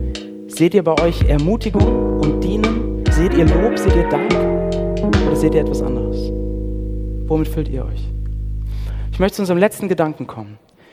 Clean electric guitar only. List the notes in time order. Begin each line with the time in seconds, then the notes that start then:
3.06 D#4 F#4
3.30 C#4 F4
3.47 B3 D#4
3.71 D#4 F#4
3.88 F#4 A#4
4.13 F4 G#4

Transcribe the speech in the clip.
Seht ihr bei euch Ermutigung und Dienen? Seht ihr Lob? Seht ihr Dank? Oder seht ihr etwas anderes? Womit füllt ihr euch? Ich möchte zu unserem letzten Gedanken kommen